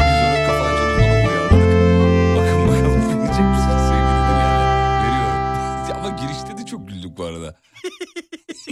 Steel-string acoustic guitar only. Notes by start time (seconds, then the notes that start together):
Already playing: D3 A4
0.21 D4
0.47 F4
0.72 A4
0.97 D3
1.23 E3
1.50 F3 A3 C4 F4 A4
1.78 C4
2.07 F4
2.36 A4
2.66 C4
2.96 A3
3.28 C3
3.38 G3
3.48 E4
3.57 G4
3.67 C5
4.26 C5
4.31 E5